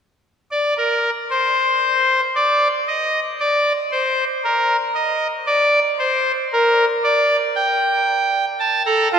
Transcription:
0.51 D5
0.77 A#4
1.30 C5
2.35 D5
2.87 D#5
3.40 D5
3.92 C5
4.44 A#4
4.95 D#5
5.47 D5
5.99 C5
6.52 A#4
7.04 D5
7.55 G5
8.59 A5
8.86 A4 A#5
9.12 F4 A5

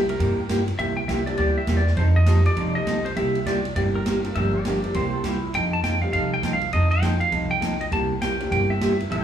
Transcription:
Already playing: A#3 C4 D4 E4 G4
0.09 A#4, ride
0.19 G2 C3 G3 A#3 E4 G4, kick, ride
0.49 C3 G3 A#3 E4 G4, kick, snare, hi-hat pedal, ride
0.68 ride
0.78 C2 C3 G3 A#3 E4 G4 E5, kick, ride
0.97 G5
1.08 C2 C3 G3 A#3 E4 G4 E5, kick, snare, hi-hat pedal, ride
1.26 A#3 C4 D4 E4 G4 D5, ride
1.37 D2 C3 G3 A#3 E4 G4 D5, kick, ride
1.58 E5
1.67 E2 C3 G3 A#3 E4 G4, kick, snare, hi-hat pedal, ride
1.77 D5, snare
1.87 snare
1.96 F2 F3 C4 D#4 A4 C5, kick, ride
2.16 D#5
2.26 F3 A3 C4 D#4 F4 G4 A4, kick, snare, hi-hat pedal, ride
2.45 D5, ride
2.56 C2 F3 C4 D#4 A4, kick, ride
2.75 A3 C4 D#4 F4 G4 D#5
2.86 F3 C4 D#4 A4, kick, snare, hi-hat pedal, ride
3.05 C5, ride
3.15 C2 C3 G3 A#3 E4 G4 E5, kick, ride
3.35 ride
3.46 C3 G3 A#3 E4 G4 D5, kick, snare, hi-hat pedal, ride
3.65 ride
3.75 G1 C3 G3 A#3 C4 D4 E4 G4 D5, kick, ride
3.95 A#4
4.06 C3 G3 A#3 E4 G4, kick, snare, hi-hat pedal, ride
4.24 G3 A#3 D4 F4 G4, ride
4.35 G1 D3 F3 A#3 D4 G4 E5, kick, ride
4.55 D5
4.65 D3 F3 A#3 D4 G4, kick, snare, hi-hat pedal, ride
4.83 A#3 C4 D4 E4 G4, ride
4.94 C2 C3 G3 A#3 E4 G4 C5, kick, ride
5.14 A4
5.23 C3 G3 A#3 E4 G4, kick, snare, hi-hat pedal, ride
5.54 F2 F3 C4 D#4 A4 G5, kick, ride
5.73 A5
5.83 F3 C4 D#4 A4 G5, kick, snare, hi-hat pedal, ride
6.02 A3 C4 D#4 F4 G4 F5
6.13 C2 F3 C4 D#4 A4 F5, kick, ride
6.34 G5
6.42 F3 C4 D#4 A4, kick, snare, hi-hat pedal, ride
6.53 F5
6.61 ride
6.72 F2 F3 C4 D#4 A4 D#5, kick, ride
6.91 G5, ride
7.02 F3 C4 D#4 A4, kick, snare, hi-hat pedal, ride
7.20 F5, ride
7.31 C2 F3 C4 D#4 A4, kick, ride
7.51 G5
7.61 F3 C4 D#4 A4, kick, snare, hi-hat pedal, ride
7.81 D#5, ride
7.91 C2 C3 G3 A#3 E4 G4 A5, kick, ride
8.21 C3 G3 A#3 E4 G4 G5, kick, snare, hi-hat pedal, ride
8.40 A#3 C4 D4 E4 G4, ride
8.50 G1 C3 G3 A#3 E4 G4 G5, kick, ride
8.70 E5
8.81 C3 G3 A#3 E4 G4, kick, snare, hi-hat pedal, ride
9.00 ride
9.10 A1 E3 G3 A3 C#4 E4 G4 A4 E5, kick, ride

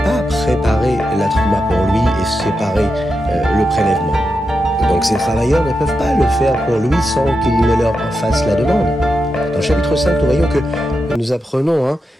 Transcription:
Already playing: D3 A4 D5 F5
0.30 A3 A4 D5 F5, bombo low
0.48 D5 F5, bombo low
0.59 A5
0.64 F4 A4 D5 F5 G5 A5, bombo low
1.00 A3 A4 D5 F5, bombo rim
1.19 D5 F5 A5
1.34 A2 E4 A4 C#5 E5 A5, bombo low
1.69 E3 E4 A4 E5 A5, bombo low
1.88 E4 A4 A5, bombo low
2.04 C#4 E4 A4 C#5 E5 A5, bombo low
2.40 E3 E4 A4 E5 A5, bombo rim
2.57 E4 A4 A5
2.75 D3 A4 D5 F5, bombo low
2.83 F5
2.90 D5 E5
3.09 A3 A4 D5 F5, bombo low
3.26 D5 F5, bombo low
3.43 F4 A4 D5 F5 G5, bombo low
3.77 A3 A4 D5 F5, bombo rim
3.95 D5 F5 A5
4.12 G2 G4 A#4 D5 G5 A#5, bombo low
4.42 A5
4.47 D3 A#4 D5 G5 A#5, bombo low
4.64 A#4 D5 A#5, bombo low
4.81 A#3 G4 A#4 D5 G5 A#5, bombo low
5.15 D3 A#4 D5 G5 A#5, bombo rim
5.33 D5 A#5, bombo low
5.37 A#4 A#5
5.50 D3 A4 D5 F5 A#5, bombo low
5.57 A5
5.85 A3 A4 D5 F5, bombo low
6.03 D5 F5, bombo low
6.07 G5
6.20 F4 A4 D5 F5, bombo low
6.54 A3 A4 D5 F5, bombo rim
6.59 F5
6.73 D5 F5
6.90 A2 E4 A4 C#5 E5 A5 A#5, bombo low
6.97 A5
7.25 E3 E4 A4 E5 A5, bombo low
7.43 E4 A4 A5, bombo low
7.61 A3 E4 A4 C#5 E5 A5, bombo low
7.94 E3 E4 E5, bombo rim
7.99 A4 A5
8.15 E4 A4 A5
8.29 D3 A4 D5 E5 F5, bombo low
8.35 D5
8.65 A3 A4 D5 F5, bombo low
8.82 D5 F5, bombo low
8.98 F4 A4 F5, bombo low
9.02 D5 F5
9.34 A3 A4 D5 F5, bombo rim
9.50 D5 F5
9.55 D5
9.61 C5
9.65 E5, bombo low
9.69 D3 A4 D5 F5
10.03 A3 A4 D5, bombo low
10.07 F5
10.21 F5, bombo low
10.25 D5
10.38 D4 A4 D5, bombo low
10.43 F5
10.74 A3 A4 D5 F5, bombo rim
10.91 D5 F5, bombo low
11.10 D3 A4 D5 F5

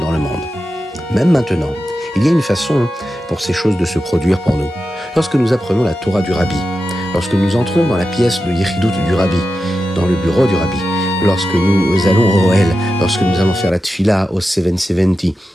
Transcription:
Already playing: F#4 A#5
0.16 F#2 F#4 G#5
0.53 F#2 F#4 F5
0.94 D#2 A#4 F#5
1.35 D#2 A#4
1.75 D#2 A#4 B5
2.16 C#2 B4 C#5 A#5
2.57 C#2 B4 G#5
3.00 C#2 B4 F5
3.43 F#2 A#4 F#5
3.87 F#2 A#4
4.29 F#2 A#4
4.72 F#2 A#4 D#5
5.14 A#4 C#5
5.19 F#2
5.58 F#2 A#4 F5
6.03 F#2 F#5
6.41 C#4 A#4
6.81 B5
7.22 F#2 D#4 B4 A#5
7.61 D#4 B4 G#5
8.01 F#5
8.41 F#2 F5
8.81 C#4 B4
9.19 D#5
9.58 F#2 C#5
9.99 C#4 B4
10.39 G#5
10.78 F#2 C#4 A#4 A#5
11.18 C#4 A#4
11.39 B5
11.57 C#6
11.96 G#2 B3 F4 B5
12.37 B3 F4 A#5
12.55 F#5
12.75 G#5
13.14 A#2 A#3 F#4 F#5
13.54 A#3 F#4

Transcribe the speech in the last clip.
dans le monde. Même maintenant, il y a une façon pour ces choses de se produire pour nous. Lorsque nous apprenons la Torah du Rabbi, Lorsque nous entrons dans la pièce de Yechidut du Rabbi, dans le bureau du Rabbi, lorsque nous allons au OL, lorsque nous allons faire la tfila au 770,